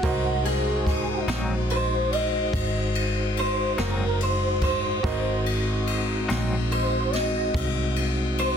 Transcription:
Already playing: F#4
0.02 C2 G#3 D#4 F#4 A#4 C5 D#5, kick, ride
0.45 G#4, ride
0.87 kick, ride
1.28 A#1 G#2 F#3 C4 D#4, snare, ride
1.70 C5, ride
2.13 D#5, ride
2.53 G#1, kick, ride
2.95 ride
3.37 C5, ride
3.78 F#1 G#2 F#3 C4 D#4 A#4, snare, ride
4.21 C5, ride
4.61 C5, kick, ride
5.03 G#1 G#3 C4 D#4 F#4 A#4 C5 D#5, kick, ride
5.46 ride
5.87 ride
6.29 A#1 G#2 F#3 C4 D#4, snare, ride
6.72 C5, ride
7.13 D#5, snare, ride
7.54 C2, kick, ride
7.96 ride
8.38 C5, ride

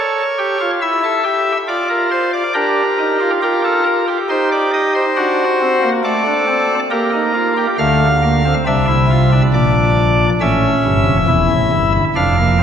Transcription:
Already playing: A4 C#5
0.38 G4
0.61 F4
0.82 E4 E5
1.03 A4
1.24 G4
1.68 F4 D5
1.90 A#4
2.11 C5
2.33 D5
2.54 D4 G4 A#4
2.98 D#4
3.20 F4
3.42 F4 G4 A#4
3.64 A4
3.86 A#4
4.08 G4
4.29 D#4 C5
4.52 D5
4.74 D#5
4.95 C5
5.17 D4 F#4
5.61 C4
5.82 A#3
6.04 A3 A4 D5
6.26 D4
6.47 C4
6.91 A#3 G4 A#4
7.13 D#4
7.34 F4
7.57 G4
7.78 D2 D3 A3 F5
8.22 A#3
8.45 C4
8.66 C2 C3 D4 E5
8.88 E4
9.10 F4
9.32 D4
9.54 A#1 A#2 D5
10.41 A1 A2 C#4 E5
10.85 G1 G2
11.05 F1 F2
11.28 E1 E2 E4
11.51 A1 A2
11.72 G1 G2
12.15 F1 F2 D4 F5
12.38 A#3
12.59 C4

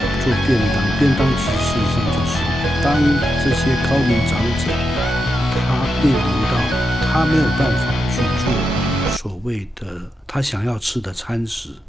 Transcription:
Already playing: F#2 C#3 C#4 E4 A4 C#5 F#5 A5
0.01 F#1 E3 F#3 A3 C#4 F#4 B4
0.16 A3 C#4 F#4
0.31 F#1 A3 G#5
0.59 F#1 C#3 F#3 A3 C#4 F#4 C#5
0.73 A3 C#4 F#4
0.88 F#1 E3 F#3 A3 C#4 F#4
1.03 A3 C#4 F#4
1.17 F#1 F#3 A3 C#4 F#4 A4 C#5
1.31 A3 C#4 F#4
1.45 E1 E3 G#3 B3 E4 B4 D#5 G#5
1.75 E1 E3 G#3 B3 E4
1.90 G#3 B3 E4
2.05 E1 B3 C#5
2.12 C#5
2.34 E1 E3 G#3 B3 E4 A5
2.48 G#3 B3 E4
2.63 E1 E3 G#3 B3 E4 B4 G#5
2.77 G#3 B3 E4
2.91 E1 E3 G#3 B3 E4 F#5
3.06 G#3 B3 E4
3.20 E1 E3 G#3 B3 E4 C#5 G#5
3.50 E1 E3 G#3 B3 E4 B4
3.64 G#3 B3 E4
3.80 E1 B3
4.08 E1 E3 G#3 B3 E4 C#5 C#6
4.22 G#3 B3 E4
4.37 E1 E3 G#3 B3 E4 B5
4.51 G#3 B3 E4
4.66 E1 E3 G#3 B3 D#4 E4 B4 E5
4.81 G#3 B3 E4
4.95 B1 B2 F#3 B3 D#4 F#4 A4 C#5 F#5
5.25 B1 B2 F#3 B3 D#4
5.39 F#3 B3 D#4 E5
5.55 B1 A3 B4
5.83 B1 B2 F#3 B3 D#4 E5
5.97 F#3 B3 D#4
6.12 B1 B2 F#3 B3 D#4 A4 D#5
6.27 F#3 B3 D#4
6.41 B1 B2 F#3 B3 D#4
6.55 F#3 B3 D#4 G#5
6.71 B1 B2 F#3 B3 D#4 C#5 F#5
7.00 B1 B2 F#3 B3 D#4 B4
7.15 F#3 B3 D#4
7.30 B1 A3
7.59 B1 B2 F#3 B3 D#4 C#5
7.73 F#3 B3 D#4
7.88 B1 B2 F#3 B3 D#4
8.03 F#3 B3 D#4
8.17 F1 B2 F#3 B3 D#4 B4 D#5
8.32 F#3 B3 D#4
8.47 F#1 F#2 C#3 F#3 A3 C#4 C#5 E5
8.75 F#1 C#3 E3 F#3 A3 C#4
8.90 F#3 A3 C#4
9.05 F#1 F#2 C#3 F#3 A3 C#4 B4 E5

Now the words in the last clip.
做便当，便当其实事实上就是当这些高龄长者他面临到他没有办法去做所谓的他想要吃的餐食，